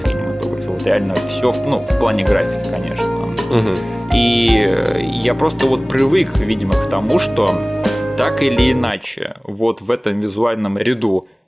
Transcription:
0.00 4.46 G#3 soft
0.00 1.19 C5 medium
0.05 1.87 G#1 medium
0.05 2.25 C3 soft
0.05 2.25 C#3 medium
0.05 0.31 C4 medium
0.05 0.32 C#4 medium
0.05 0.32 F4 medium
0.05 4.45 F4 medium
0.05 kick medium
0.05 closed hi-hat medium
0.42 0.68 C4 medium
0.42 0.68 C#4 medium
0.42 0.69 F4 medium
0.42 closed hi-hat soft
0.79 1.06 C4 medium
0.79 1.06 C#4 medium
0.79 1.06 F4 medium
0.79 closed hi-hat soft
1.15 1.42 C4 medium
1.15 1.43 C#4 medium
1.15 1.43 F4 medium
1.15 1.92 D#5 medium
1.15 cross-stick medium
1.15 closed hi-hat medium
1.53 1.79 C4 medium
1.53 1.80 C#4 medium
1.53 1.80 F4 medium
1.53 closed hi-hat soft
1.88 2.25 G#1 medium
1.88 2.16 C4 medium
1.88 2.16 C#4 medium
1.88 2.16 F4 medium
1.88 2.28 C#5 medium
1.88 kick medium
1.88 closed hi-hat soft
2.25 4.08 A#1 medium
2.25 8.90 C#3 medium
2.25 2.53 A#3 medium
2.25 6.68 A#3 soft
2.25 2.53 C#4 medium
2.25 2.53 G#4 medium
2.25 3.03 C5 medium
2.25 kick medium
2.25 closed hi-hat medium
2.64 2.90 A#3 medium
2.64 2.90 C#4 medium
2.64 2.90 G#4 medium
2.64 closed hi-hat soft
2.98 3.27 A#3 medium
2.98 3.27 C#4 medium
2.98 3.27 G#4 medium
2.98 4.07 A#4 medium
2.98 closed hi-hat soft
3.37 3.64 A#3 medium
3.37 3.64 C#4 medium
3.37 3.64 G#4 medium
3.37 cross-stick loud
3.37 closed hi-hat medium
3.75 4.01 A#3 medium
3.75 4.01 C#4 medium
3.75 4.01 G#4 medium
3.75 closed hi-hat soft
4.10 4.47 G#1 medium
4.10 4.38 A#3 medium
4.10 4.38 C#4 medium
4.10 4.38 G#4 medium
4.10 4.50 F5 medium
4.10 kick medium
4.10 closed hi-hat soft
4.48 6.31 A#1 medium
4.48 6.71 G3 medium
4.48 4.75 C#4 medium
4.48 4.75 D#4 medium
4.48 8.90 D#4 medium
4.48 4.75 G4 medium
4.48 5.93 G5 medium
4.48 kick medium
4.48 closed hi-hat medium
4.85 5.12 C#4 medium
4.85 5.12 D#4 medium
4.85 5.12 G4 medium
4.85 closed hi-hat soft
5.23 5.49 C#4 medium
5.23 5.49 D#4 medium
5.23 5.50 G4 medium
5.23 closed hi-hat soft
5.59 5.86 C#4 medium
5.59 5.87 D#4 medium
5.59 5.87 G4 medium
5.59 cross-stick medium
5.59 closed hi-hat medium
5.97 6.24 C#4 medium
5.97 6.24 D#4 medium
5.97 6.24 G4 medium
5.97 closed hi-hat soft
6.34 6.70 G1 medium
6.34 6.61 C#4 medium
6.34 6.61 D#4 medium
6.34 6.61 G4 medium
6.34 kick medium
6.34 closed hi-hat soft
6.72 8.55 G#1 medium
6.72 8.90 D#3 medium
6.72 8.90 G#3 soft
6.72 6.99 C#4 medium
6.72 6.99 D#4 medium
6.72 6.99 G#4 medium
6.72 6.81 C#5 medium
6.72 kick medium
6.72 closed hi-hat medium
7.09 7.36 C#4 medium
7.09 7.36 D#4 medium
7.09 7.37 G#4 medium
7.09 7.46 D#5 medium
7.09 closed hi-hat soft
7.47 7.73 C#4 medium
7.47 7.74 D#4 medium
7.47 7.74 G#4 medium
7.47 7.86 D#5 medium
7.47 closed hi-hat soft
7.84 8.11 C#4 medium
7.84 8.11 D#4 medium
7.84 8.11 G#4 medium
7.84 8.22 C5 medium
7.84 snare medium
7.84 closed hi-hat medium
8.20 8.48 C#4 medium
8.20 8.48 D#4 medium
8.20 8.48 G#4 medium
8.20 8.59 C#5 medium
8.20 closed hi-hat soft
8.57 8.90 F#1 medium
8.57 8.85 C#4 medium
8.57 8.85 D#4 medium
8.57 8.85 G#4 medium
8.57 8.90 A#4 medium
8.57 kick medium
8.57 closed hi-hat soft

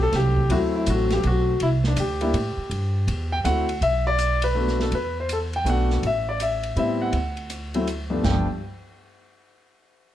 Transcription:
0.00 0.11 B1 medium
0.00 0.42 F#3 medium
0.00 0.42 A3 medium
0.00 0.42 C4 medium
0.00 0.14 A4 medium
0.13 0.48 C2 medium
0.13 0.49 G4 loud
0.13 snare soft
0.13 ride medium
0.37 kick medium
0.49 0.85 D2 medium
0.49 1.52 F#3 medium
0.49 1.53 A3 medium
0.49 1.53 C4 medium
0.49 0.74 E4 medium
0.49 0.57 F#4 loud
0.49 ride medium
0.76 0.88 E4 medium
0.86 1.22 A1 medium
0.86 1.10 F#4 medium
0.86 hi-hat pedal medium
0.86 ride medium
1.10 1.24 G4 medium
1.10 snare soft
1.10 ride soft
1.23 1.59 B1 medium
1.23 1.59 F#4 medium
1.23 ride medium
1.60 1.96 C2 medium
1.60 1.68 E4 loud
1.60 ride medium
1.84 1.99 D4 medium
1.84 snare soft
1.96 2.33 D2 medium
1.96 3.41 G4 medium
1.96 hi-hat pedal medium
1.96 ride medium
2.21 2.33 G3 medium
2.21 2.33 A#3 medium
2.21 2.33 D4 medium
2.21 2.33 E4 medium
2.21 ride soft
2.33 2.56 A2 medium
2.33 ride medium
2.57 muted upright bass stroke soft
2.70 3.06 G2 medium
2.70 ride medium
3.07 3.43 E2 medium
3.07 ride medium
3.32 3.37 G5 medium
3.44 3.80 D2 medium
3.44 3.66 A3 soft
3.44 3.66 C4 soft
3.44 3.66 E4 soft
3.44 3.66 F#4 medium
3.44 3.79 F#5 loud
3.44 hi-hat pedal medium
3.44 ride medium
3.69 ride soft
3.81 4.88 B1 medium
3.81 4.06 E5 loud
3.81 ride medium
4.07 4.40 D5 loud
4.19 hi-hat pedal medium
4.19 ride medium
4.42 4.81 B4 loud
4.42 ride medium
4.55 4.92 A3 medium
4.55 4.92 B3 soft
4.55 4.92 D4 soft
4.55 4.92 F#4 medium
4.68 snare soft
4.80 4.92 A4 medium
4.80 snare soft
4.92 5.61 E2 medium
4.92 5.15 B4 medium
4.92 ride soft
5.20 5.30 C5 medium
5.29 5.38 A4 medium
5.29 hi-hat pedal soft
5.29 ride medium
5.53 5.66 G5 medium
5.53 ride soft
5.64 5.99 B1 medium
5.64 6.02 A3 medium
5.64 6.02 B3 medium
5.64 6.03 D4 medium
5.64 6.03 F#4 medium
5.64 hi-hat pedal soft
5.64 ride medium
5.70 6.05 F#5 medium
5.90 snare soft
6.03 6.72 A1 medium
6.03 ride soft
6.07 6.27 E5 medium
6.29 6.41 D5 medium
6.40 6.77 E5 medium
6.40 hi-hat pedal medium
6.40 ride medium
6.63 ride soft
6.76 7.10 A2 medium
6.76 7.13 G3 medium
6.76 7.13 B3 medium
6.76 7.13 C4 medium
6.76 7.13 E4 medium
6.76 7.00 E5 medium
6.76 ride soft
7.02 7.84 F#5 medium
7.12 8.19 D2 medium
7.12 ride medium
7.37 ride soft
7.50 hi-hat pedal soft
7.50 ride medium
7.74 7.86 F#3 medium
7.74 7.86 A3 medium
7.74 7.86 C4 medium
7.74 7.86 E4 medium
7.74 ride soft
7.87 hi-hat pedal soft
7.87 ride medium
8.10 8.58 G2 medium
8.10 8.22 F3 soft
8.10 8.22 A3 soft
8.10 8.22 B3 soft
8.10 8.22 D4 medium
8.23 8.46 G1 medium
8.23 8.45 F3 medium
8.23 8.45 A3 soft
8.23 8.45 B3 soft
8.23 8.45 D4 medium
8.23 8.47 G5 medium
8.23 kick medium
8.23 snare medium
8.23 crash medium

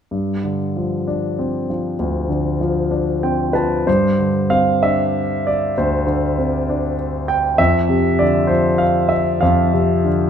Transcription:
0.11 1.95 G2 soft
0.44 1.65 D3 soft
0.77 1.68 F3 soft
1.07 2.26 D4 soft
1.39 2.57 C4 soft
1.70 2.59 F3 soft
1.99 3.83 D2 soft
2.29 3.51 D3 soft
2.61 3.54 F3 soft
2.91 3.84 D4 soft
3.23 3.85 C4 soft
3.23 3.53 G5 soft
3.53 3.86 F3 soft
3.53 3.84 B4 soft
3.53 3.85 A5 soft
3.87 5.73 G2 soft
3.87 4.47 C5 medium
4.19 5.42 D3 soft
4.50 5.73 C4 soft
4.50 4.84 F5 medium
4.82 6.04 D4 soft
4.82 5.48 E5 medium
5.47 5.75 D5 medium
5.78 7.55 D2 soft
5.78 6.95 C5 medium
6.07 7.25 D3 soft
6.38 7.55 C4 soft
6.69 7.56 D4 soft
7.28 7.59 G5 medium
7.58 9.39 F2 soft
7.58 8.21 E5 medium
7.89 9.08 C3 soft
8.19 9.40 D3 soft
8.19 8.51 D5 medium
8.47 9.70 F3 soft
8.47 8.81 C5 medium
8.78 9.11 F5 medium
9.09 9.42 E5 medium
9.41 10.30 F2 soft
9.41 10.08 F5 medium
9.73 10.30 C3 soft
10.05 10.30 D3 soft

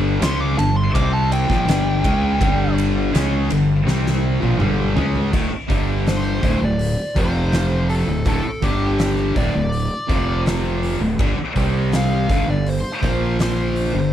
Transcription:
0.00 0.18 G1 loud
0.00 0.20 G2 loud
0.00 0.20 D3 loud
0.00 0.21 G3 loud
0.21 0.55 C#2 loud
0.21 0.56 C#3 medium
0.21 0.57 G#3 loud
0.21 0.57 C#4 loud
0.21 0.41 C6 loud
0.21 snare loud
0.21 ride loud
0.41 0.58 D6 medium
0.57 0.92 G1 medium
0.57 0.87 G2 medium
0.57 0.87 D3 medium
0.57 0.76 A5 medium
0.57 ride medium
0.76 0.94 C6 medium
0.94 1.46 C2 loud
0.94 1.48 C3 medium
0.94 1.48 G3 loud
0.94 1.48 C4 loud
0.94 1.12 D6 loud
0.94 kick loud
0.94 ride loud
1.13 1.31 A5 loud
1.32 2.74 G5 loud
1.32 ride medium
1.48 1.66 A#1 loud
1.48 1.65 A#2 loud
1.48 1.66 F3 loud
1.48 kick loud
1.48 snare soft
1.65 2.02 G1 loud
1.65 2.02 G2 loud
1.65 2.02 D3 loud
1.65 2.03 G3 loud
1.65 ride loud
1.69 snare loud
2.03 2.38 C#2 loud
2.03 2.39 C#3 medium
2.03 2.39 G#3 loud
2.03 2.39 C#4 loud
2.03 kick loud
2.03 ride medium
2.39 3.10 G1 medium
2.39 3.12 G2 loud
2.39 3.12 D3 loud
2.39 3.13 G3 loud
2.39 kick loud
2.39 ride loud
2.78 ride medium
3.12 3.48 C#2 loud
3.12 3.48 C#3 medium
3.12 3.49 G#3 loud
3.12 3.49 C#4 loud
3.12 snare loud
3.12 ride loud
3.50 3.85 G1 medium
3.50 3.79 G2 medium
3.50 3.79 D3 medium
3.50 ride medium
3.85 4.38 C2 loud
3.85 4.40 C3 medium
3.85 4.40 G3 medium
3.85 4.41 C4 loud
3.85 snare medium
4.07 snare medium
4.41 4.59 A#1 loud
4.41 4.58 A#2 medium
4.41 4.59 F3 loud
4.41 high tom medium
4.59 4.94 G1 loud
4.59 4.95 G2 loud
4.59 4.95 D3 loud
4.59 4.95 G3 loud
4.59 mid tom loud
4.95 5.31 C#2 loud
4.95 5.31 C#3 medium
4.95 5.32 G#3 loud
4.95 5.32 C#4 loud
4.95 floor tom loud
5.15 floor tom medium
5.32 5.50 D1 medium
5.32 5.50 D2 loud
5.32 5.50 A2 loud
5.32 kick loud
5.32 crash loud
5.51 muted distorted electric guitar stroke medium
5.51 muted fingered electric bass stroke soft
5.69 6.39 G1 medium
5.69 6.41 G2 medium
5.69 6.42 D3 loud
5.69 6.42 G3 loud
5.69 kick loud
5.69 open hi-hat medium
6.07 6.64 C5 loud
6.07 snare loud
6.07 open hi-hat medium
6.42 6.60 D1 medium
6.42 6.60 D2 loud
6.42 6.60 A2 medium
6.42 kick loud
6.42 open hi-hat medium
6.61 6.95 D1 medium
6.61 6.91 D2 medium
6.61 6.91 A2 medium
6.61 7.19 D5 loud
6.79 open hi-hat medium
7.15 8.04 F1 medium
7.15 8.06 F2 loud
7.15 8.07 C3 loud
7.15 8.07 F3 loud
7.15 7.87 C5 loud
7.15 kick loud
7.15 open hi-hat medium
7.52 snare loud
7.52 open hi-hat medium
7.89 8.24 A4 medium
7.89 open hi-hat medium
8.07 8.25 D1 medium
8.07 8.25 D2 medium
8.07 8.26 A2 medium
8.25 8.43 D1 medium
8.25 8.43 D2 medium
8.25 8.44 A2 loud
8.25 8.65 A4 loud
8.25 kick loud
8.25 open hi-hat medium
8.44 muted distorted electric guitar stroke medium
8.44 muted fingered electric bass stroke soft
8.62 9.32 G1 medium
8.62 9.35 G2 medium
8.62 9.35 D3 loud
8.62 9.35 G3 loud
8.62 9.39 G4 medium
8.62 kick loud
8.62 open hi-hat medium
8.99 snare loud
8.99 open hi-hat medium
9.35 9.53 D1 loud
9.35 9.53 D2 loud
9.35 9.53 A2 loud
9.35 10.42 D5 medium
9.35 kick loud
9.35 open hi-hat medium
9.54 9.89 D1 medium
9.54 9.84 D2 medium
9.54 9.84 A2 medium
9.72 open hi-hat medium
10.08 10.97 F1 loud
10.08 10.99 F2 medium
10.08 11.00 C3 medium
10.08 11.00 F3 loud
10.08 kick loud
10.08 open hi-hat medium
10.46 snare loud
10.46 open hi-hat medium
10.83 open hi-hat medium
11.00 11.18 D1 medium
11.00 11.19 D2 medium
11.00 11.20 A2 medium
11.19 11.37 G1 medium
11.19 11.37 G2 loud
11.19 11.37 D3 loud
11.19 kick loud
11.19 crash loud
11.38 muted distorted electric guitar stroke medium
11.38 muted fingered electric bass stroke soft
11.56 12.26 C2 medium
11.56 12.28 C3 loud
11.56 12.29 G3 loud
11.56 12.29 C4 medium
11.56 kick loud
11.56 open hi-hat medium
11.92 12.49 F5 loud
11.92 snare loud
11.92 open hi-hat medium
12.28 12.47 G1 medium
12.28 12.45 G2 medium
12.28 12.46 D3 loud
12.28 kick loud
12.28 open hi-hat medium
12.46 12.82 G1 medium
12.46 12.77 G2 medium
12.46 12.77 D3 medium
12.46 12.68 D5 medium
12.66 13.37 C5 medium
12.66 open hi-hat medium
13.02 13.91 A#1 loud
13.02 13.93 A#2 medium
13.02 13.93 F3 loud
13.02 13.94 A#3 medium
13.02 kick loud
13.02 open hi-hat medium
13.39 14.12 C5 medium
13.39 snare loud
13.39 open hi-hat medium
13.76 open hi-hat medium
13.94 14.12 G1 medium
13.94 14.11 G2 medium
13.94 14.12 D3 medium

